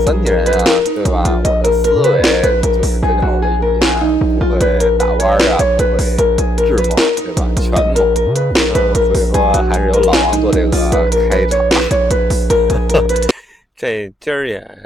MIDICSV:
0, 0, Header, 1, 4, 480
1, 0, Start_track
1, 0, Tempo, 394737
1, 1761, Time_signature, 4, 2, 24, 8
1, 16186, End_track
2, 0, Start_track
2, 0, Title_t, "Nylon-string guitar"
2, 0, Program_c, 0, 24
2, 89, Note_on_c, 0, 68, 81
2, 298, Note_off_c, 0, 68, 0
2, 315, Note_on_c, 0, 70, 75
2, 531, Note_off_c, 0, 70, 0
2, 567, Note_on_c, 0, 71, 80
2, 777, Note_off_c, 0, 71, 0
2, 797, Note_on_c, 0, 70, 86
2, 1012, Note_off_c, 0, 70, 0
2, 1044, Note_on_c, 0, 63, 78
2, 1494, Note_off_c, 0, 63, 0
2, 1521, Note_on_c, 0, 65, 81
2, 1734, Note_off_c, 0, 65, 0
2, 1757, Note_on_c, 0, 75, 84
2, 1972, Note_off_c, 0, 75, 0
2, 1993, Note_on_c, 0, 70, 74
2, 2209, Note_off_c, 0, 70, 0
2, 2246, Note_on_c, 0, 70, 80
2, 2457, Note_off_c, 0, 70, 0
2, 2482, Note_on_c, 0, 71, 92
2, 2694, Note_off_c, 0, 71, 0
2, 2721, Note_on_c, 0, 70, 78
2, 2934, Note_off_c, 0, 70, 0
2, 2961, Note_on_c, 0, 71, 87
2, 3174, Note_off_c, 0, 71, 0
2, 3203, Note_on_c, 0, 70, 74
2, 3654, Note_off_c, 0, 70, 0
2, 3679, Note_on_c, 0, 68, 87
2, 3893, Note_off_c, 0, 68, 0
2, 3914, Note_on_c, 0, 66, 77
2, 4130, Note_off_c, 0, 66, 0
2, 4162, Note_on_c, 0, 68, 76
2, 4374, Note_off_c, 0, 68, 0
2, 4404, Note_on_c, 0, 70, 78
2, 4615, Note_off_c, 0, 70, 0
2, 4634, Note_on_c, 0, 68, 87
2, 4850, Note_off_c, 0, 68, 0
2, 4877, Note_on_c, 0, 63, 77
2, 5330, Note_off_c, 0, 63, 0
2, 5361, Note_on_c, 0, 65, 83
2, 5574, Note_off_c, 0, 65, 0
2, 5608, Note_on_c, 0, 71, 84
2, 5818, Note_off_c, 0, 71, 0
2, 5842, Note_on_c, 0, 70, 69
2, 6055, Note_off_c, 0, 70, 0
2, 6073, Note_on_c, 0, 71, 82
2, 6290, Note_off_c, 0, 71, 0
2, 6318, Note_on_c, 0, 73, 86
2, 6532, Note_off_c, 0, 73, 0
2, 6560, Note_on_c, 0, 71, 74
2, 6773, Note_off_c, 0, 71, 0
2, 6804, Note_on_c, 0, 73, 80
2, 7015, Note_off_c, 0, 73, 0
2, 7048, Note_on_c, 0, 71, 70
2, 7496, Note_off_c, 0, 71, 0
2, 7520, Note_on_c, 0, 70, 88
2, 7734, Note_off_c, 0, 70, 0
2, 7770, Note_on_c, 0, 68, 82
2, 7979, Note_off_c, 0, 68, 0
2, 7997, Note_on_c, 0, 70, 78
2, 8211, Note_off_c, 0, 70, 0
2, 8248, Note_on_c, 0, 71, 81
2, 8458, Note_off_c, 0, 71, 0
2, 8476, Note_on_c, 0, 70, 90
2, 8691, Note_off_c, 0, 70, 0
2, 8724, Note_on_c, 0, 63, 79
2, 9174, Note_off_c, 0, 63, 0
2, 9201, Note_on_c, 0, 65, 83
2, 9414, Note_off_c, 0, 65, 0
2, 9436, Note_on_c, 0, 75, 84
2, 9651, Note_off_c, 0, 75, 0
2, 9672, Note_on_c, 0, 70, 75
2, 9889, Note_off_c, 0, 70, 0
2, 9925, Note_on_c, 0, 70, 82
2, 10136, Note_off_c, 0, 70, 0
2, 10162, Note_on_c, 0, 71, 92
2, 10374, Note_off_c, 0, 71, 0
2, 10401, Note_on_c, 0, 70, 77
2, 10614, Note_off_c, 0, 70, 0
2, 10640, Note_on_c, 0, 71, 90
2, 10853, Note_off_c, 0, 71, 0
2, 10883, Note_on_c, 0, 70, 76
2, 11333, Note_off_c, 0, 70, 0
2, 11358, Note_on_c, 0, 68, 87
2, 11572, Note_off_c, 0, 68, 0
2, 11594, Note_on_c, 0, 66, 76
2, 11810, Note_off_c, 0, 66, 0
2, 11843, Note_on_c, 0, 68, 75
2, 12055, Note_off_c, 0, 68, 0
2, 12083, Note_on_c, 0, 70, 75
2, 12295, Note_off_c, 0, 70, 0
2, 12313, Note_on_c, 0, 68, 91
2, 12529, Note_off_c, 0, 68, 0
2, 12557, Note_on_c, 0, 63, 75
2, 13010, Note_off_c, 0, 63, 0
2, 13043, Note_on_c, 0, 65, 85
2, 13255, Note_off_c, 0, 65, 0
2, 13287, Note_on_c, 0, 71, 82
2, 13497, Note_off_c, 0, 71, 0
2, 13523, Note_on_c, 0, 70, 69
2, 13735, Note_off_c, 0, 70, 0
2, 13755, Note_on_c, 0, 71, 82
2, 13970, Note_off_c, 0, 71, 0
2, 13998, Note_on_c, 0, 73, 89
2, 14212, Note_off_c, 0, 73, 0
2, 14240, Note_on_c, 0, 71, 74
2, 14453, Note_off_c, 0, 71, 0
2, 14484, Note_on_c, 0, 73, 83
2, 14695, Note_off_c, 0, 73, 0
2, 14727, Note_on_c, 0, 71, 70
2, 15175, Note_off_c, 0, 71, 0
2, 15200, Note_on_c, 0, 70, 91
2, 15413, Note_off_c, 0, 70, 0
2, 15448, Note_on_c, 0, 68, 82
2, 15658, Note_off_c, 0, 68, 0
2, 15675, Note_on_c, 0, 70, 78
2, 15891, Note_off_c, 0, 70, 0
2, 15926, Note_on_c, 0, 71, 82
2, 16137, Note_off_c, 0, 71, 0
2, 16186, End_track
3, 0, Start_track
3, 0, Title_t, "808-style bass"
3, 0, Program_c, 1, 38
3, 81, Note_on_c, 1, 34, 105
3, 773, Note_off_c, 1, 34, 0
3, 1281, Note_on_c, 1, 34, 108
3, 1511, Note_off_c, 1, 34, 0
3, 1521, Note_on_c, 1, 34, 103
3, 1751, Note_off_c, 1, 34, 0
3, 1761, Note_on_c, 1, 34, 110
3, 2361, Note_on_c, 1, 49, 99
3, 2379, Note_off_c, 1, 34, 0
3, 2661, Note_on_c, 1, 34, 99
3, 2680, Note_off_c, 1, 49, 0
3, 2946, Note_off_c, 1, 34, 0
3, 2961, Note_on_c, 1, 34, 104
3, 3191, Note_off_c, 1, 34, 0
3, 3201, Note_on_c, 1, 34, 111
3, 3431, Note_off_c, 1, 34, 0
3, 3441, Note_on_c, 1, 34, 107
3, 3671, Note_off_c, 1, 34, 0
3, 3681, Note_on_c, 1, 34, 113
3, 3911, Note_off_c, 1, 34, 0
3, 3921, Note_on_c, 1, 34, 108
3, 5073, Note_off_c, 1, 34, 0
3, 5121, Note_on_c, 1, 34, 106
3, 5351, Note_off_c, 1, 34, 0
3, 5361, Note_on_c, 1, 34, 102
3, 5592, Note_off_c, 1, 34, 0
3, 5601, Note_on_c, 1, 34, 116
3, 6753, Note_off_c, 1, 34, 0
3, 6800, Note_on_c, 1, 34, 105
3, 7031, Note_off_c, 1, 34, 0
3, 7041, Note_on_c, 1, 34, 111
3, 7272, Note_off_c, 1, 34, 0
3, 7281, Note_on_c, 1, 34, 104
3, 7511, Note_off_c, 1, 34, 0
3, 7520, Note_on_c, 1, 34, 114
3, 7751, Note_off_c, 1, 34, 0
3, 7761, Note_on_c, 1, 34, 108
3, 8452, Note_off_c, 1, 34, 0
3, 8960, Note_on_c, 1, 34, 110
3, 9191, Note_off_c, 1, 34, 0
3, 9201, Note_on_c, 1, 34, 104
3, 9431, Note_off_c, 1, 34, 0
3, 9441, Note_on_c, 1, 34, 108
3, 10040, Note_on_c, 1, 49, 96
3, 10059, Note_off_c, 1, 34, 0
3, 10341, Note_on_c, 1, 34, 98
3, 10359, Note_off_c, 1, 49, 0
3, 10626, Note_off_c, 1, 34, 0
3, 10641, Note_on_c, 1, 34, 109
3, 10871, Note_off_c, 1, 34, 0
3, 10881, Note_on_c, 1, 34, 103
3, 11111, Note_off_c, 1, 34, 0
3, 11121, Note_on_c, 1, 34, 103
3, 11351, Note_off_c, 1, 34, 0
3, 11360, Note_on_c, 1, 34, 115
3, 11591, Note_off_c, 1, 34, 0
3, 11600, Note_on_c, 1, 34, 110
3, 12753, Note_off_c, 1, 34, 0
3, 12801, Note_on_c, 1, 34, 108
3, 13031, Note_off_c, 1, 34, 0
3, 13041, Note_on_c, 1, 34, 103
3, 13272, Note_off_c, 1, 34, 0
3, 13281, Note_on_c, 1, 34, 118
3, 14433, Note_off_c, 1, 34, 0
3, 14481, Note_on_c, 1, 34, 104
3, 14711, Note_off_c, 1, 34, 0
3, 14721, Note_on_c, 1, 34, 108
3, 14951, Note_off_c, 1, 34, 0
3, 14961, Note_on_c, 1, 34, 105
3, 15191, Note_off_c, 1, 34, 0
3, 15201, Note_on_c, 1, 34, 117
3, 15431, Note_off_c, 1, 34, 0
3, 15441, Note_on_c, 1, 34, 105
3, 16132, Note_off_c, 1, 34, 0
3, 16186, End_track
4, 0, Start_track
4, 0, Title_t, "Drums"
4, 81, Note_on_c, 9, 42, 70
4, 203, Note_off_c, 9, 42, 0
4, 322, Note_on_c, 9, 42, 56
4, 443, Note_off_c, 9, 42, 0
4, 562, Note_on_c, 9, 42, 57
4, 642, Note_off_c, 9, 42, 0
4, 642, Note_on_c, 9, 42, 57
4, 722, Note_off_c, 9, 42, 0
4, 722, Note_on_c, 9, 42, 58
4, 801, Note_off_c, 9, 42, 0
4, 801, Note_on_c, 9, 38, 121
4, 801, Note_on_c, 9, 42, 78
4, 923, Note_off_c, 9, 38, 0
4, 923, Note_off_c, 9, 42, 0
4, 1041, Note_on_c, 9, 42, 86
4, 1163, Note_off_c, 9, 42, 0
4, 1281, Note_on_c, 9, 42, 80
4, 1403, Note_off_c, 9, 42, 0
4, 1521, Note_on_c, 9, 42, 72
4, 1643, Note_off_c, 9, 42, 0
4, 1761, Note_on_c, 9, 42, 73
4, 1883, Note_off_c, 9, 42, 0
4, 2001, Note_on_c, 9, 42, 71
4, 2123, Note_off_c, 9, 42, 0
4, 2241, Note_on_c, 9, 42, 56
4, 2363, Note_off_c, 9, 42, 0
4, 2481, Note_on_c, 9, 42, 66
4, 2603, Note_off_c, 9, 42, 0
4, 2721, Note_on_c, 9, 38, 120
4, 2721, Note_on_c, 9, 42, 81
4, 2843, Note_off_c, 9, 38, 0
4, 2843, Note_off_c, 9, 42, 0
4, 2961, Note_on_c, 9, 42, 78
4, 3083, Note_off_c, 9, 42, 0
4, 3201, Note_on_c, 9, 42, 81
4, 3323, Note_off_c, 9, 42, 0
4, 3442, Note_on_c, 9, 46, 57
4, 3563, Note_off_c, 9, 46, 0
4, 4641, Note_on_c, 9, 38, 118
4, 4762, Note_off_c, 9, 38, 0
4, 5601, Note_on_c, 9, 42, 75
4, 5723, Note_off_c, 9, 42, 0
4, 5841, Note_on_c, 9, 42, 73
4, 5963, Note_off_c, 9, 42, 0
4, 6081, Note_on_c, 9, 42, 60
4, 6202, Note_off_c, 9, 42, 0
4, 6321, Note_on_c, 9, 42, 67
4, 6442, Note_off_c, 9, 42, 0
4, 6561, Note_on_c, 9, 38, 121
4, 6561, Note_on_c, 9, 42, 83
4, 6682, Note_off_c, 9, 38, 0
4, 6683, Note_off_c, 9, 42, 0
4, 6801, Note_on_c, 9, 42, 78
4, 6923, Note_off_c, 9, 42, 0
4, 7041, Note_on_c, 9, 42, 81
4, 7162, Note_off_c, 9, 42, 0
4, 7281, Note_on_c, 9, 46, 56
4, 7403, Note_off_c, 9, 46, 0
4, 7521, Note_on_c, 9, 42, 75
4, 7642, Note_off_c, 9, 42, 0
4, 7761, Note_on_c, 9, 42, 72
4, 7882, Note_off_c, 9, 42, 0
4, 8001, Note_on_c, 9, 42, 57
4, 8122, Note_off_c, 9, 42, 0
4, 8241, Note_on_c, 9, 42, 58
4, 8321, Note_off_c, 9, 42, 0
4, 8321, Note_on_c, 9, 42, 55
4, 8401, Note_off_c, 9, 42, 0
4, 8401, Note_on_c, 9, 42, 60
4, 8481, Note_off_c, 9, 42, 0
4, 8481, Note_on_c, 9, 38, 119
4, 8481, Note_on_c, 9, 42, 83
4, 8602, Note_off_c, 9, 38, 0
4, 8602, Note_off_c, 9, 42, 0
4, 8721, Note_on_c, 9, 42, 84
4, 8843, Note_off_c, 9, 42, 0
4, 8962, Note_on_c, 9, 42, 82
4, 9083, Note_off_c, 9, 42, 0
4, 9201, Note_on_c, 9, 42, 71
4, 9323, Note_off_c, 9, 42, 0
4, 9441, Note_on_c, 9, 42, 77
4, 9563, Note_off_c, 9, 42, 0
4, 9681, Note_on_c, 9, 42, 70
4, 9802, Note_off_c, 9, 42, 0
4, 9921, Note_on_c, 9, 42, 59
4, 10042, Note_off_c, 9, 42, 0
4, 10161, Note_on_c, 9, 42, 66
4, 10282, Note_off_c, 9, 42, 0
4, 10401, Note_on_c, 9, 38, 119
4, 10401, Note_on_c, 9, 42, 81
4, 10522, Note_off_c, 9, 38, 0
4, 10522, Note_off_c, 9, 42, 0
4, 10641, Note_on_c, 9, 42, 76
4, 10763, Note_off_c, 9, 42, 0
4, 10881, Note_on_c, 9, 42, 81
4, 11003, Note_off_c, 9, 42, 0
4, 11121, Note_on_c, 9, 46, 57
4, 11243, Note_off_c, 9, 46, 0
4, 11361, Note_on_c, 9, 42, 77
4, 11483, Note_off_c, 9, 42, 0
4, 11601, Note_on_c, 9, 42, 73
4, 11722, Note_off_c, 9, 42, 0
4, 11841, Note_on_c, 9, 42, 59
4, 11962, Note_off_c, 9, 42, 0
4, 12081, Note_on_c, 9, 42, 43
4, 12201, Note_off_c, 9, 42, 0
4, 12201, Note_on_c, 9, 42, 73
4, 12320, Note_off_c, 9, 42, 0
4, 12320, Note_on_c, 9, 38, 118
4, 12320, Note_on_c, 9, 42, 80
4, 12442, Note_off_c, 9, 38, 0
4, 12442, Note_off_c, 9, 42, 0
4, 12561, Note_on_c, 9, 42, 83
4, 12682, Note_off_c, 9, 42, 0
4, 12801, Note_on_c, 9, 42, 78
4, 12922, Note_off_c, 9, 42, 0
4, 13041, Note_on_c, 9, 46, 56
4, 13162, Note_off_c, 9, 46, 0
4, 13281, Note_on_c, 9, 42, 76
4, 13402, Note_off_c, 9, 42, 0
4, 13521, Note_on_c, 9, 42, 71
4, 13642, Note_off_c, 9, 42, 0
4, 13760, Note_on_c, 9, 42, 58
4, 13882, Note_off_c, 9, 42, 0
4, 14000, Note_on_c, 9, 42, 70
4, 14122, Note_off_c, 9, 42, 0
4, 14240, Note_on_c, 9, 38, 120
4, 14240, Note_on_c, 9, 42, 80
4, 14361, Note_off_c, 9, 38, 0
4, 14362, Note_off_c, 9, 42, 0
4, 14481, Note_on_c, 9, 42, 76
4, 14602, Note_off_c, 9, 42, 0
4, 14721, Note_on_c, 9, 42, 82
4, 14842, Note_off_c, 9, 42, 0
4, 14961, Note_on_c, 9, 46, 56
4, 15082, Note_off_c, 9, 46, 0
4, 15201, Note_on_c, 9, 42, 76
4, 15322, Note_off_c, 9, 42, 0
4, 15441, Note_on_c, 9, 42, 72
4, 15563, Note_off_c, 9, 42, 0
4, 15681, Note_on_c, 9, 42, 60
4, 15803, Note_off_c, 9, 42, 0
4, 15921, Note_on_c, 9, 42, 57
4, 16001, Note_off_c, 9, 42, 0
4, 16001, Note_on_c, 9, 42, 57
4, 16082, Note_off_c, 9, 42, 0
4, 16082, Note_on_c, 9, 42, 61
4, 16186, Note_off_c, 9, 42, 0
4, 16186, End_track
0, 0, End_of_file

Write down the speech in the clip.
三体人啊，对吧？我的思维就是决定了我的语言，不会打弯儿啊，不会智谋，对吧？权谋。嗯，所以说，还是由老王做这个开场吧。这今儿也